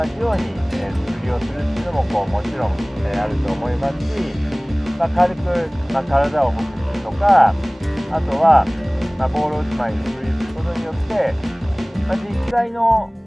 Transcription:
Already playing: F1
0.04 snare
0.21 C2, kick, crash
0.36 F1, snare
0.55 F1, kick, crash
0.71 F1, snare
0.90 F1, kick, crash
1.06 A1, snare
1.24 G1, kick, crash
1.41 snare
1.58 D2, kick, crash
1.75 G1, snare
1.93 G1, kick, crash
2.10 G1, snare
2.27 G1, kick, crash
2.44 B1, snare
2.62 C2, kick, crash
2.79 snare
2.96 G2, kick, crash
3.13 C2, snare
3.30 C2, kick, crash
3.48 C2, snare
3.65 C2, kick, crash
3.82 E2, snare
4.00 D2, kick, crash
4.17 snare
4.34 D2, kick, crash
4.51 C3, snare
4.69 D2, kick, crash
4.86 snare
5.03 D2, kick, crash
5.20 snare
5.37 G1, kick, crash
5.55 snare
5.72 G1, kick, crash
5.90 F2, snare
6.07 G1, kick, crash
6.24 snare
6.42 D2, kick, crash
6.59 snare
6.76 C2, kick, crash
6.94 snare
7.12 C2, kick, crash
7.29 A2, snare
7.46 C2, kick, crash
7.64 snare
7.80 G2, kick, crash
7.97 snare
8.14 F1, kick, crash
8.32 snare
8.50 F1, kick, crash
8.66 D2, snare
8.84 F1, kick, crash
9.01 snare
9.19 F1, kick, crash
9.36 snare
9.54 D2, kick, crash
9.71 snare
9.89 D2, kick, crash
10.03 C3, snare
10.23 D2, kick, crash
10.40 snare
10.58 A1, kick, crash
10.76 snare
10.92 G1, kick, crash
11.10 snare
11.27 G1, kick, crash
11.43 F2, snare
11.61 G1, kick, crash
11.78 snare
11.95 D2, kick, crash
12.13 snare
12.30 C2, kick, crash

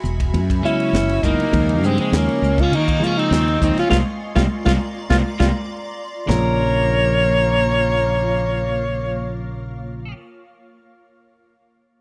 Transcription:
Already playing: F#4 E5 G#5 B5
0.04 E1, hi-hat pedal, low conga
0.20 kick, ride
0.34 F#2, ride, muted conga, high conga
0.50 kick, ride
0.62 C#3 F#3 G#3 B3 C#4 E4, hi-hat pedal
0.80 ride
0.93 F#1, snare, ride, high conga, low conga
1.09 ride
1.22 F#1 C#3 F#3 G#3 A#3 B3 D#4 E4, kick, hi-hat pedal, muted conga
1.40 ride
1.51 D#2 C#3 F3 G#3 A#3 D#4 F4 D#5 C#6, kick, ride, muted conga
1.69 ride
1.83 G2 G#3 C4, hi-hat pedal, muted conga
1.98 G#3 C4, muted fretless electric bass stroke, ride
2.12 D#2 C#4, snare, ride, high conga
2.17 A#3
2.29 ride
2.42 C#2, hi-hat pedal, high conga
2.58 F4, kick, ride
2.63 C#4
2.72 D#3 A#3 D#4, ride
2.88 kick, ride
2.99 C#3 F3 G#3 A#3 F4, hi-hat pedal
3.04 C#4 F4
3.17 C4 D#4, ride
3.31 D#2, snare, ride, high conga
3.48 ride
3.59 D#2 C#3 F3 G#3 A#3 D#4, kick, hi-hat pedal
3.64 C4
3.76 F4, muted fretless electric bass stroke, snare, ride
3.80 C#4
3.89 C2 G3 A#3 C4 F4 D5 A#5 C6, kick, snare, high conga
4.35 C2 G3 A#3 C4 F4, kick, snare, high conga
4.65 C2 G3 A#3 C4 F4, kick, snare, high conga
5.10 C2 G3 A#3 C4 F4, kick, snare, high conga
5.39 C2 G3 A#3 C4 F4, kick, snare, high conga
6.26 A#1 C#3 F3 A#3 F4 A#4 C#5 F5, snare, floor tom, muted conga
6.30 C#4 F4

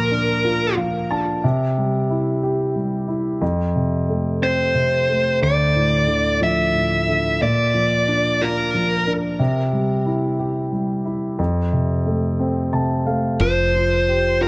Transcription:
Already playing: A#2 F3 A#4
0.11 D4
0.44 F4
0.77 F3 F5
1.11 D4 A5
1.44 C3
1.78 G3
2.10 E4
2.43 G4
2.75 G3
3.08 E4
3.41 F2
3.75 C3
4.09 A3
4.42 C4 C5
4.75 C3
5.09 A3
5.41 D2 D5
5.75 A2
6.07 D3
6.41 F3 E5
6.74 A2
7.07 D3
7.41 A#2 D5
7.74 F3
8.08 D4
8.41 F4 A#4
8.74 F3
9.07 D4
9.39 C3
9.73 G3
10.05 E4
10.39 G4
10.72 G3
11.05 E4
11.39 F2
11.73 C3
12.06 A3
12.40 C4
12.73 C3 A5
13.06 A3 F5
13.40 F1 F3 C5
13.74 F4
14.08 G4
14.41 F4 A#4

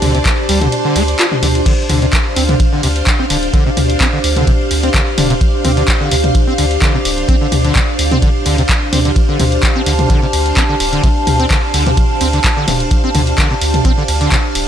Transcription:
Already playing: D4 G4 C5 D5 A5
0.02 D2 D3, open hi-hat, mid tom, ride
0.15 C3, closed hi-hat
0.25 kick, clap, closed hi-hat, ride
0.49 D2 G3, open hi-hat, ride
0.61 D3, closed hi-hat, mid tom
0.72 closed hi-hat, ride
0.85 D3
0.96 D2 A3, open hi-hat, ride
1.08 closed hi-hat
1.19 F4, clap, closed hi-hat, ride
1.32 D4, mid tom
1.43 D2 D3, open hi-hat, mid tom, ride
1.55 closed hi-hat
1.66 D3 F5, kick, closed hi-hat, crash, ride
1.90 D2 D3, open hi-hat, mid tom, ride
2.02 C3, closed hi-hat
2.09 F5, kick, clap, closed hi-hat, ride
2.36 D2 C4, open hi-hat, ride
2.49 D3, closed hi-hat, mid tom
2.60 kick, closed hi-hat, ride
2.72 D3
2.83 D2 C3, open hi-hat, ride
2.96 closed hi-hat
3.07 kick, clap, closed hi-hat, ride
3.19 C4
3.30 D1 D3, open hi-hat, ride
3.43 closed hi-hat
3.54 D3, kick, closed hi-hat, ride
3.66 C3
3.77 D2, open hi-hat, mid tom, ride
3.90 closed hi-hat
4.00 C4, kick, clap, closed hi-hat, ride
4.13 D3
4.24 D2, open hi-hat, ride
4.37 D3, closed hi-hat, mid tom
4.47 C3, kick, closed hi-hat, ride
4.71 D2, open hi-hat, ride
4.83 C4, closed hi-hat
4.94 D3, kick, clap, closed hi-hat, ride
5.18 D1 D3, open hi-hat, mid tom, ride
5.30 C3, closed hi-hat
5.41 kick, closed hi-hat, ride
5.64 D2 C4, open hi-hat, mid tom, ride
5.77 D3, closed hi-hat
5.88 kick, clap, closed hi-hat, ride
6.00 D3
6.11 D2 C3, open hi-hat, ride
6.24 closed hi-hat, mid tom
6.35 kick, closed hi-hat, ride
6.47 C4
6.58 D2 D3, open hi-hat, ride
6.71 closed hi-hat
6.82 D3, kick, clap, closed hi-hat, ride
6.94 C3
7.05 D1, open hi-hat, ride
7.18 closed hi-hat
7.29 C4, kick, closed hi-hat, ride
7.41 D3
7.52 D2, open hi-hat, mid tom, ride
7.65 D3, closed hi-hat
7.75 C3, kick, clap, closed hi-hat, ride
7.99 D2, open hi-hat, ride
8.11 C4, closed hi-hat, mid tom
8.22 D3, kick, closed hi-hat, ride
8.46 D2 D3, open hi-hat, ride
8.58 C3, closed hi-hat
8.69 kick, clap, closed hi-hat, ride
8.93 D2 C4, open hi-hat, mid tom, ride
9.05 D3, closed hi-hat
9.16 F5, kick, closed hi-hat, ride
9.29 D3
9.40 D2 C3, open hi-hat, mid tom, ride
9.52 closed hi-hat
9.59 A5, kick, clap, closed hi-hat, ride
9.76 C4
9.86 D2 D3, open hi-hat, ride
9.99 closed hi-hat, mid tom
10.10 D3, kick, closed hi-hat, ride
10.22 C3
10.33 D2, open hi-hat, ride
10.46 closed hi-hat
10.57 C4, kick, clap, closed hi-hat, ride
10.69 D3
10.80 D1, open hi-hat, ride
10.93 D3, closed hi-hat
11.04 C3, kick, closed hi-hat, ride
11.27 D2, open hi-hat, mid tom, ride
11.40 C4, closed hi-hat
11.50 D3, kick, clap, closed hi-hat, ride
11.74 D2 D3, open hi-hat, ride
11.86 C3, closed hi-hat, mid tom
11.97 kick, closed hi-hat, ride
12.21 D2 C4, open hi-hat, ride
12.33 D3, closed hi-hat
12.44 kick, clap, closed hi-hat, ride
12.57 D3
12.68 D1 C3, open hi-hat, mid tom, ride
12.80 closed hi-hat
12.91 kick, closed hi-hat, ride
13.04 C4
13.15 D2 D3, open hi-hat, mid tom, ride
13.27 closed hi-hat
13.38 D3, kick, clap, closed hi-hat, ride
13.51 C3
13.61 D2, open hi-hat, ride
13.74 closed hi-hat, mid tom
13.85 C4, kick, closed hi-hat, ride
13.98 D3
14.08 D2, open hi-hat, ride
14.21 D3, closed hi-hat
14.32 C3, kick, clap, closed hi-hat, ride
14.55 D1, open hi-hat, ride

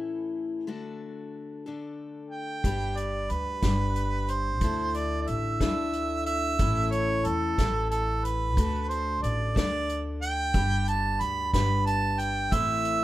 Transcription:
Already playing: A2 E3 A3 C#4 E4 A4
0.67 D3 A3 D4 F#4 A4
1.66 D3 A3 D4 A4
2.30 G5
2.64 G1 G3 D4 G4 B4, kick, closed hi-hat
2.97 D5, closed hi-hat
3.30 D2 B4, closed hi-hat
3.62 G1 G3 D4 G4, kick, snare, closed hi-hat
3.96 closed hi-hat
4.28 C5, closed hi-hat
4.61 D2 D3 A3 D4 E4 A4, kick, closed hi-hat
4.94 D5, closed hi-hat
5.21 D5
5.27 A1 E5, closed hi-hat
5.61 D2 D3 A3 D4 E4 A4 E5, kick, snare, closed hi-hat
5.93 closed hi-hat
6.26 E5, closed hi-hat
6.59 A1 A2 E3 A3 C#4 E4 A4, kick, closed hi-hat
6.92 C#5, closed hi-hat
7.25 E2 A4, closed hi-hat
7.58 A1 A2 E3 A3 C#4 E4 A4, kick, snare, closed hi-hat
7.90 A4, closed hi-hat
8.25 B4, closed hi-hat
8.57 D2 D3 A3 D4 F#4 A4, kick, closed hi-hat
8.89 C5, closed hi-hat
9.23 A1 D5, closed hi-hat
9.55 D2 D3 A3 D4 A4 D5, kick, snare, closed hi-hat
9.89 closed hi-hat
10.22 G5, closed hi-hat
10.54 G1 G3 D4 G4 B4, kick, closed hi-hat
10.88 A5, closed hi-hat
11.21 D2 B5, closed hi-hat
11.53 G1 G3 D4 G4 B4 B5, kick, snare, closed hi-hat
11.86 A5, closed hi-hat
12.19 G5, closed hi-hat
12.51 A1 A2 E3 A3 C4 E4 C5 E5, kick, closed hi-hat
12.85 closed hi-hat

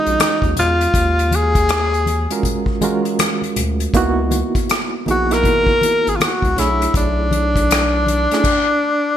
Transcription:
Already playing: G#3 C#4 D#4 F4 F#4 G#4
0.07 A#1, closed hi-hat
0.20 cross-stick, closed hi-hat, muted conga, high conga
0.42 D#2, kick, closed hi-hat, high conga
0.56 E2 F4, closed hi-hat, muted conga, low conga
0.81 closed hi-hat
0.93 D#2, kick, closed hi-hat, muted conga
1.19 closed hi-hat
1.31 closed hi-hat, muted conga, high conga
1.35 G#4
1.55 kick, closed hi-hat
1.68 cross-stick, closed hi-hat, muted conga
1.94 closed hi-hat
2.06 closed hi-hat, muted conga, high conga
2.30 G#3 C#4 F4 F#4 A#4, closed hi-hat
2.43 kick, closed hi-hat, muted conga, low conga
2.66 kick
2.81 G#3 C#4 F4 F#4 A#4, closed hi-hat, high conga
3.05 closed hi-hat
3.19 cross-stick, closed hi-hat, high conga
3.42 closed hi-hat, high conga
3.56 D2, closed hi-hat, low conga
3.80 closed hi-hat
3.94 C#2 A#3 B3 D#4 E4 F#4, kick, closed hi-hat
4.31 closed hi-hat, muted conga, high conga
4.55 kick, closed hi-hat
4.69 cross-stick, closed hi-hat
5.06 A#1 A#3 B3 D#4 E4 G#4, closed hi-hat, muted conga, high conga
5.11 F#4
5.31 A#3 B3 D#4 E4 F#4 A#4, cross-stick, closed hi-hat
5.43 G#1, kick, closed hi-hat, muted conga, low conga
5.67 kick
5.81 closed hi-hat, muted conga, high conga
6.07 G#1 G#4, closed hi-hat
6.16 F4, muted conga, high conga
6.21 F#4, cross-stick, closed hi-hat
6.42 C#2, kick, closed hi-hat, high conga
6.56 B1 A3 D4 E4 G#4 C#5, cross-stick, closed hi-hat, low conga
6.82 closed hi-hat
6.94 B1 D4, kick, closed hi-hat
7.31 closed hi-hat, high conga
7.56 kick, closed hi-hat
7.69 cross-stick, closed hi-hat, muted conga
8.06 closed hi-hat, high conga
8.31 A3 C#4 D4 E4 G#4, cross-stick, closed hi-hat
8.44 kick, crash

